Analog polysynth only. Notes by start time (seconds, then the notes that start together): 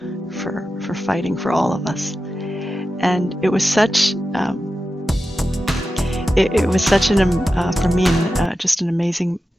Already playing: G3 B3 E4 F#4
0.34 G3 B3 D4 G4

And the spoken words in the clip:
for for fighting for all of us." and it was such um, it, it, was such an um, uh, for me an, uh, just an amazing